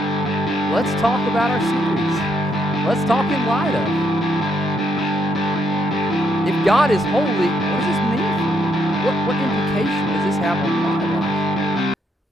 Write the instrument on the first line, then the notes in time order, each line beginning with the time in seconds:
overdriven electric guitar
Already playing: G2 D3
0.25 G2 D3
0.47 G2 D3
0.83 G2 D3
1.04 G2 D3
1.40 G2 D3
1.60 G2 E3
1.96 G2 E3
2.16 G2 D3
2.53 G2 D3
2.73 G2 D3
3.08 G2 D3
3.29 G2 D3
3.64 G2 D3
3.86 G2 E3
4.21 G2 E3
4.41 G2 D3
4.78 G2 D3
4.98 G2 D3
5.35 G2 D3
5.55 G2 D3
5.91 G2 D3
6.10 G2 E3
6.46 G2 E3
6.68 G2 D3
7.04 G2 D3
7.25 G2 D3
7.60 G2 D3
7.80 G2 D3
8.17 G2 D3
8.37 G2 E3
8.73 G2 E3
8.92 G2 D3
9.28 G2 D3
9.49 G2 D3
9.85 G2 D3
10.07 G2 D3
10.43 G2 D3
10.63 G2 E3
11.00 G2 E3
11.21 G2 D3
11.56 G2 D3
11.76 C3 G3